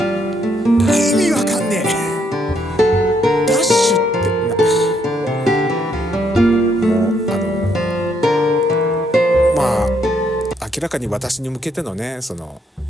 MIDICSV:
0, 0, Header, 1, 2, 480
1, 0, Start_track
1, 0, Tempo, 930233
1, 455, Time_signature, 3, 2, 24, 8
1, 1425, Tempo, 900901
1, 3825, Tempo, 967742
1, 4305, Tempo, 917431
1, 5508, End_track
2, 0, Start_track
2, 0, Title_t, "Nylon-string guitar"
2, 0, Program_c, 0, 24
2, 0, Note_on_c, 0, 55, 63
2, 0, Note_on_c, 0, 65, 78
2, 158, Note_off_c, 0, 55, 0
2, 222, Note_on_c, 0, 57, 59
2, 332, Note_off_c, 0, 57, 0
2, 336, Note_on_c, 0, 58, 57
2, 441, Note_off_c, 0, 65, 0
2, 449, Note_off_c, 0, 58, 0
2, 451, Note_on_c, 0, 62, 70
2, 455, Note_on_c, 0, 55, 62
2, 570, Note_off_c, 0, 55, 0
2, 582, Note_on_c, 0, 57, 52
2, 698, Note_off_c, 0, 57, 0
2, 703, Note_on_c, 0, 55, 63
2, 822, Note_off_c, 0, 55, 0
2, 825, Note_on_c, 0, 53, 57
2, 929, Note_off_c, 0, 62, 0
2, 944, Note_off_c, 0, 53, 0
2, 950, Note_on_c, 0, 67, 67
2, 953, Note_on_c, 0, 52, 61
2, 1125, Note_off_c, 0, 52, 0
2, 1195, Note_on_c, 0, 50, 65
2, 1304, Note_off_c, 0, 50, 0
2, 1318, Note_on_c, 0, 52, 54
2, 1405, Note_off_c, 0, 67, 0
2, 1424, Note_off_c, 0, 52, 0
2, 1439, Note_on_c, 0, 54, 65
2, 1440, Note_on_c, 0, 69, 87
2, 1606, Note_off_c, 0, 54, 0
2, 1661, Note_off_c, 0, 69, 0
2, 1676, Note_on_c, 0, 70, 75
2, 1681, Note_on_c, 0, 50, 61
2, 1789, Note_off_c, 0, 70, 0
2, 1804, Note_on_c, 0, 72, 72
2, 1847, Note_off_c, 0, 50, 0
2, 1913, Note_off_c, 0, 72, 0
2, 1922, Note_on_c, 0, 55, 69
2, 1926, Note_on_c, 0, 70, 88
2, 2088, Note_off_c, 0, 55, 0
2, 2158, Note_on_c, 0, 53, 65
2, 2325, Note_off_c, 0, 53, 0
2, 2374, Note_off_c, 0, 70, 0
2, 2398, Note_on_c, 0, 69, 77
2, 2404, Note_on_c, 0, 52, 60
2, 2569, Note_off_c, 0, 52, 0
2, 2639, Note_on_c, 0, 50, 68
2, 2746, Note_off_c, 0, 50, 0
2, 2759, Note_on_c, 0, 48, 61
2, 2852, Note_off_c, 0, 69, 0
2, 2865, Note_off_c, 0, 48, 0
2, 2865, Note_on_c, 0, 50, 68
2, 2865, Note_on_c, 0, 67, 81
2, 2977, Note_off_c, 0, 50, 0
2, 2988, Note_on_c, 0, 52, 62
2, 3098, Note_off_c, 0, 52, 0
2, 3113, Note_on_c, 0, 53, 57
2, 3219, Note_off_c, 0, 53, 0
2, 3220, Note_on_c, 0, 55, 66
2, 3319, Note_off_c, 0, 67, 0
2, 3333, Note_off_c, 0, 55, 0
2, 3342, Note_on_c, 0, 65, 83
2, 3348, Note_on_c, 0, 58, 66
2, 3517, Note_off_c, 0, 58, 0
2, 3589, Note_on_c, 0, 57, 65
2, 3763, Note_off_c, 0, 57, 0
2, 3832, Note_on_c, 0, 55, 64
2, 4002, Note_off_c, 0, 55, 0
2, 4065, Note_on_c, 0, 53, 70
2, 4238, Note_off_c, 0, 53, 0
2, 4287, Note_off_c, 0, 65, 0
2, 4303, Note_on_c, 0, 70, 88
2, 4306, Note_on_c, 0, 50, 73
2, 4480, Note_off_c, 0, 50, 0
2, 4547, Note_on_c, 0, 52, 60
2, 4718, Note_off_c, 0, 52, 0
2, 4765, Note_off_c, 0, 70, 0
2, 4778, Note_on_c, 0, 72, 89
2, 4783, Note_on_c, 0, 53, 65
2, 4955, Note_off_c, 0, 53, 0
2, 5017, Note_on_c, 0, 55, 56
2, 5191, Note_off_c, 0, 55, 0
2, 5238, Note_off_c, 0, 72, 0
2, 5246, Note_on_c, 0, 69, 74
2, 5253, Note_on_c, 0, 53, 57
2, 5432, Note_off_c, 0, 53, 0
2, 5508, Note_off_c, 0, 69, 0
2, 5508, End_track
0, 0, End_of_file